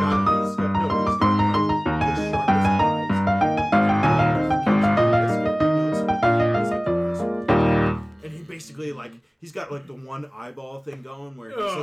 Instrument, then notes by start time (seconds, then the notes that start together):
upright piano
Already playing: G2 C6
0.12 D6
0.26 G3 A#3 D#4 D#6
0.58 G2
0.75 A#5
0.90 G3 A#3 D#4 C6
1.07 D6
1.21 G#2 C4 C6
1.39 A#5
1.54 D#3 G#3 D#4 C6
1.69 A#5
1.85 D#2
2.01 G#5
2.16 D#3 G#3 D#4
2.33 G#5
2.48 G2 G5
2.65 G#5
2.79 D#3 A#3 D#4 A#5
3.09 G2
3.27 F5
3.41 D#3 A#3 D#4 G5
3.57 G#5
3.72 G#1 G#2 F5
3.89 G5
4.03 D#1 D#2 G#5
4.19 F5
4.35 D#3 C4 D#4
4.50 G5
4.67 G#1 G#2
4.83 F5
4.97 A#2 D#5
5.13 F5
5.28 G3 A#3 D#4
5.45 D#5
5.60 D#3 D#5
5.92 G3 A#3 D#4
6.09 G5
6.23 A#2 D4 F5
6.40 D#5
6.54 G#3 A#3 F4 F5
6.71 D#5
6.86 F2 D5
7.19 G#3 A#3 F4
7.48 D#2 A#2 G3 A#3 D#4 G4 D#5